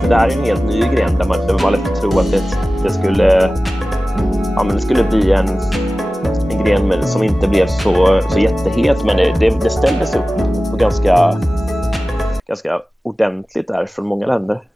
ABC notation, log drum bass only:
X:1
M:4/4
L:1/16
Q:"Swing 16ths" 1/4=116
K:F#m
V:1 name="Log drum bass" clef=bass
C,,6 C,,2 C,,3 B,,, z4 | F,,,3 F,,,3 F,,2 B,,,3 A,,, z A,,, F,,,2 | F,,,6 F,,,2 A,,,3 F,,, z4 | B,,,3 B,,,3 B,,2 C,,3 B,,, z B,,, A,,,2 |
B,,,6 B,,,2 C,,3 B,,, z4 | A,,,3 A,,,3 A,,2 C,,3 A,,, z A,,, F,,,2 |]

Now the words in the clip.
Det här är en helt ny gren där, man, där det var lätt att tro att det, det skulle ja, men det skulle bli en, en gren med, som inte blev så, så jättehet. Men det, det, det ställdes upp på ganska, ganska ordentligt där från många länder.